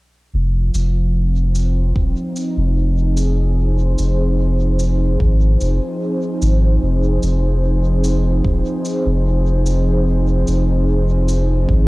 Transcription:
0.33 sub bass F1, analog synth pad F3
0.74 sub bass F1, cabasa
1.16 analog synth pad C4
1.55 cabasa
1.96 sub bass D#1, kick
2.00 analog synth pad D#4
2.36 cabasa
2.57 sub bass F1
2.88 analog synth pad G#4
3.17 cabasa
3.46 analog synth pad C5
3.98 sub bass F1, cabasa
4.79 cabasa
5.20 sub bass G#1, kick
5.61 sub bass F1, cabasa
6.42 sub bass G#1, cabasa
6.83 sub bass F1
7.23 sub bass F1, cabasa
8.04 cabasa
8.45 sub bass D#1, kick
8.85 cabasa
9.06 sub bass F1
9.66 cabasa
10.47 sub bass F1, cabasa
11.28 cabasa
11.69 sub bass G#1, kick

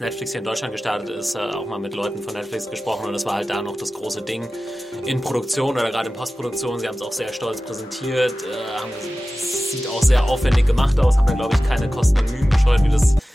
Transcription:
0.03 kalimba G4
0.53 kalimba D5
0.67 kalimba C5
0.92 kalimba D5
1.03 kalimba F4
1.17 kalimba D5
1.42 kalimba F4
1.53 kalimba G4
2.03 kalimba G4, cabasa
2.17 cabasa
2.29 cabasa
2.42 cabasa
2.52 kalimba D5, cabasa
2.67 kalimba C5, cabasa
2.78 cabasa
2.92 kalimba D5, cabasa
3.03 kalimba F4, cabasa
3.17 kalimba D5, cabasa
3.29 cabasa
3.42 kalimba F4, cabasa
3.53 kalimba G4, cabasa
3.68 cabasa
3.78 cabasa
3.93 cabasa
4.03 kalimba D5, cabasa
4.17 kalimba C5, cabasa
4.28 cabasa
4.42 kalimba D5, cabasa
4.53 kalimba F4, cabasa
4.67 kalimba D5, cabasa
4.79 cabasa
4.92 kalimba F4, cabasa
5.03 kalimba G4, cabasa
5.17 cabasa
5.29 cabasa
5.42 cabasa
5.53 kalimba D5, cabasa
5.67 kalimba C5, cabasa
5.79 cabasa
5.92 kalimba D5, cabasa
6.03 kalimba E4, riser, cabasa
6.17 kalimba D5, cabasa
6.28 cabasa
6.42 kalimba E4, cabasa
6.53 kalimba G4, cabasa
6.67 cabasa
6.79 cabasa
6.93 cabasa
7.03 kalimba D5, cabasa
7.17 kalimba C5, cabasa
7.28 cabasa
7.42 kalimba D5, cabasa
7.53 kalimba E4, cabasa
7.67 kalimba D5, cabasa
7.78 cabasa
7.92 kalimba E4, cabasa
8.03 kalimba G4, cabasa
8.17 cabasa
8.28 cabasa
8.42 cabasa
8.53 kalimba D5, cabasa
8.67 kalimba C5, cabasa
8.78 cabasa
8.92 kalimba D5, cabasa
9.03 kalimba F4, cabasa
9.17 kalimba D5, cabasa
9.28 cabasa
9.41 kalimba F4, cabasa
9.53 kalimba G4, cabasa
9.66 cabasa
9.77 cabasa
9.91 cabasa
10.02 analog synth bass G1, kalimba G4, kick, cabasa
10.17 kalimba D5, clap, cabasa
10.28 kalimba C5, open hi-hat, cabasa
10.42 analog synth bass G1, kalimba F4, high conga, cabasa
10.53 kick, clap, cabasa
10.67 cabasa
10.78 analog synth bass G1, mid tom, open hi-hat, high conga, cabasa
10.92 cabasa
11.03 kalimba G5, kick, cabasa
11.17 analog synth bass G1, kalimba F5, cabasa
11.28 kalimba D4, open hi-hat, high conga, low conga, cabasa
11.43 cabasa
11.52 analog synth bass G1, kalimba G4, kick, clap, low conga, cabasa
11.67 kalimba D5, cabasa
11.77 kalimba C5, mid tom, open hi-hat, high conga, low conga, cabasa
11.92 kalimba F4, cabasa
12.03 analog synth bass G1, kick, cabasa
12.17 clap, cabasa
12.27 open hi-hat, cabasa
12.41 analog synth bass G1, high conga, low conga, cabasa
12.52 kalimba G5, kick, clap, cabasa
12.67 kalimba F5, cabasa
12.77 analog synth bass G1, kalimba D4, mid tom, open hi-hat, high conga, cabasa
12.92 cabasa
13.02 kalimba G4, kick, cabasa
13.16 analog synth bass G1

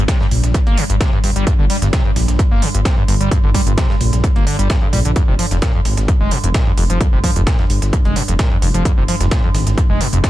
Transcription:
Already playing: synth drone G2
0.08 acid bass C3, kick, snare, closed hi-hat
0.21 acid bass G2, snare
0.31 detuned saw bass A#1, closed hi-hat, open hi-hat
0.44 detuned saw bass A#1, snare, closed hi-hat
0.54 acid bass G2, kick, closed hi-hat
0.67 detuned saw bass G1, acid bass A#3, closed hi-hat
0.78 acid bass C3, closed hi-hat, open hi-hat
0.90 detuned saw bass G1, acid bass G2, closed hi-hat
1.01 acid bass C3, kick, snare, closed hi-hat
1.13 acid bass G2
1.24 detuned saw bass G1, acid bass G2, closed hi-hat, open hi-hat
1.36 detuned saw bass G1, acid bass G3, closed hi-hat
1.47 acid bass G2, kick, closed hi-hat
1.59 detuned saw bass G1, acid bass D3
1.70 acid bass G3, closed hi-hat, open hi-hat
1.82 detuned saw bass G1, acid bass G2, snare, closed hi-hat
1.93 acid bass C3, kick, snare, closed hi-hat
2.05 acid bass G2
2.16 detuned saw bass A#1, snare, closed hi-hat, open hi-hat
2.28 detuned saw bass A#1, snare, closed hi-hat
2.39 acid bass G2, kick, closed hi-hat
2.51 detuned saw bass G1, acid bass A#3
2.62 acid bass C3, closed hi-hat, open hi-hat
2.74 detuned saw bass G1, acid bass G2, closed hi-hat
2.85 acid bass C3, kick, snare, closed hi-hat
2.98 acid bass G2
3.08 detuned saw bass G1, acid bass G2, closed hi-hat, open hi-hat
3.21 detuned saw bass G1, acid bass G3, closed hi-hat
3.31 acid bass G2, kick, closed hi-hat
3.44 detuned saw bass G1, acid bass D3
3.54 acid bass G3, kick, closed hi-hat, open hi-hat
3.67 detuned saw bass G1, acid bass G2, closed hi-hat
3.78 acid bass C3, kick, snare, closed hi-hat
3.90 acid bass G2, snare
4.01 detuned saw bass A#1, closed hi-hat, open hi-hat
4.13 detuned saw bass A#1, snare, closed hi-hat
4.24 acid bass G2, kick, closed hi-hat
4.36 detuned saw bass G1, acid bass A#3, closed hi-hat
4.47 acid bass D3, closed hi-hat, open hi-hat
4.59 detuned saw bass G1, acid bass G3, closed hi-hat
4.70 acid bass G2, kick, snare, closed hi-hat
4.82 acid bass G2
4.93 detuned saw bass A#1, acid bass G3, closed hi-hat, open hi-hat
5.05 detuned saw bass A#1, acid bass D3, closed hi-hat
5.16 acid bass F2, kick, closed hi-hat
5.28 detuned saw bass F1, acid bass C3
5.39 acid bass F3, closed hi-hat, open hi-hat
5.51 detuned saw bass F1, acid bass F2, snare, closed hi-hat
5.62 acid bass A#2, kick, snare, closed hi-hat
5.75 acid bass F2
5.85 detuned saw bass G#1, snare, closed hi-hat, open hi-hat
5.97 detuned saw bass G#1, snare, closed hi-hat
6.08 acid bass F2, kick, closed hi-hat
6.21 detuned saw bass F1, acid bass G#3
6.31 acid bass A#2, closed hi-hat, open hi-hat
6.44 detuned saw bass F1, acid bass F2, closed hi-hat
6.54 acid bass A#2, kick, snare, closed hi-hat
6.67 acid bass F2
6.77 detuned saw bass F1, acid bass F2, closed hi-hat, open hi-hat
6.90 detuned saw bass F1, acid bass F3, closed hi-hat
7.01 acid bass F2, kick, closed hi-hat
7.13 detuned saw bass F1, acid bass C3
7.24 acid bass F3, kick, closed hi-hat, open hi-hat
7.36 detuned saw bass F1, acid bass F2, closed hi-hat
7.47 acid bass A#2, kick, snare, closed hi-hat
7.59 acid bass F2, snare
7.70 detuned saw bass G1, closed hi-hat, open hi-hat
7.82 detuned saw bass G1, snare, closed hi-hat
7.93 acid bass F2, kick, closed hi-hat
8.05 detuned saw bass F1, acid bass G#3, closed hi-hat
8.16 acid bass A#2, closed hi-hat, open hi-hat
8.28 detuned saw bass F1, acid bass F2, closed hi-hat
8.39 acid bass A#2, kick, snare, closed hi-hat
8.51 acid bass F2
8.62 detuned saw bass F1, acid bass F2, closed hi-hat, open hi-hat
8.74 detuned saw bass F1, acid bass F3, closed hi-hat
8.85 acid bass F2, kick, closed hi-hat, riser
8.98 detuned saw bass F1, acid bass C3
9.08 acid bass F3, closed hi-hat, open hi-hat
9.21 detuned saw bass F1, acid bass F2, snare, closed hi-hat
9.31 acid bass A#2, kick, snare, closed hi-hat
9.44 acid bass F2
9.54 detuned saw bass G#1, snare, closed hi-hat, open hi-hat
9.67 detuned saw bass G#1, snare, closed hi-hat
9.78 acid bass F2, kick, closed hi-hat
9.90 detuned saw bass F1, acid bass G#3
10.01 acid bass A#2, closed hi-hat, open hi-hat
10.13 detuned saw bass F1, acid bass F2, closed hi-hat
10.24 acid bass A#2, kick, snare, closed hi-hat

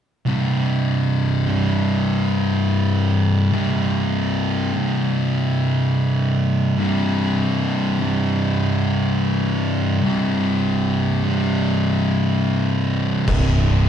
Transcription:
0.26 distorted electric guitar C2 G2 C3
1.47 distorted electric guitar C2 G2 C3
3.51 distorted electric guitar C2 G2 C3
4.74 distorted electric guitar C2 G2 C3
6.76 distorted electric guitar C2 G2 C3
8.00 distorted electric guitar C2 G2 C3
10.03 distorted electric guitar C2 G2 C3
11.24 distorted electric guitar C2 G2 C3
13.28 fingered electric bass C1, distorted electric guitar C2 G2 C3, kick, crash

